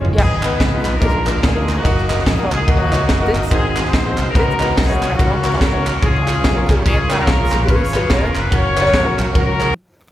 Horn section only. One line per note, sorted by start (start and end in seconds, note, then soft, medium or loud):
0.19 0.98 B3 medium
0.19 0.52 D#4 medium
0.19 0.50 G#4 medium
0.52 0.99 D#4 medium
0.52 0.99 G#4 medium
0.52 0.94 B4 medium
0.94 1.00 A#4 medium
1.01 1.42 D4 medium
1.01 1.42 F4 medium
1.01 1.25 A#4 medium
1.27 1.42 A#4 medium
1.43 1.82 D4 medium
1.43 1.82 F4 medium
1.43 1.77 G#4 medium
1.77 2.56 A#3 medium
1.77 2.56 D#4 medium
1.77 2.16 F#4 medium
2.18 2.26 F#4 medium
2.26 2.52 G#4 medium
2.53 2.68 G#4 medium
2.68 3.48 A#3 medium
2.68 3.48 D#4 medium
2.68 3.35 F#4 medium
3.52 4.32 C4 medium
3.52 4.32 D#4 medium
3.52 3.84 G#4 loud
3.86 4.07 C5 loud
4.09 4.27 C5 medium
4.29 4.36 A#4 medium
4.37 4.77 D#4 medium
4.37 5.11 F#4 medium
4.37 4.76 A#4 loud
4.78 5.17 B3 medium
4.78 5.16 D#4 medium
4.78 5.11 G#4 loud
5.12 5.91 A#3 medium
5.12 5.60 C#4 medium
5.12 5.53 F#4 loud
5.54 5.60 F#4 medium
5.61 6.00 C#4 medium
5.61 6.00 F#4 medium
5.61 6.03 A#4 loud
6.04 6.69 C#4 medium
6.04 6.69 F4 medium
6.04 6.70 G#4 loud
6.86 7.18 C#4 medium
6.86 7.18 F4 medium
6.86 7.17 G#4 loud
7.19 7.98 C#4 medium
7.19 7.68 F4 medium
7.19 7.61 A#4 loud
7.61 7.69 B4 medium
7.70 8.49 F4 medium
7.70 8.49 G#4 medium
7.70 8.11 C#5 loud
8.12 8.37 A#4 loud
8.38 8.54 B4 loud
8.53 9.32 F#4 medium
8.53 9.32 A#4 medium
8.53 9.16 C#5 loud
9.38 9.74 C#4 medium
9.38 9.74 F#4 medium
9.38 9.74 A#4 loud